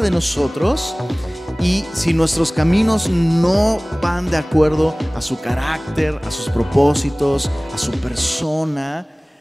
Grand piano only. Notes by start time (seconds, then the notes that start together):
Already playing: F#3 C4 D4 E4
0.61 F#3 C4 D4 F#4
1.59 G3 A3 C4 E4 B4
2.56 G3 A3 C4 B4 F#5
3.53 F#3 C4 D4 E4 B4
4.51 F#3 C4 D4 F#4 B4
5.49 G3 A3 C4 E4 B4
6.46 G3 A3 C4 B4 F#5
7.44 F#3 C4 D4 E4 B4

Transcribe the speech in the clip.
de nosotros y si nuestros caminos no van de acuerdo a su carácter, a sus propósitos, a su persona,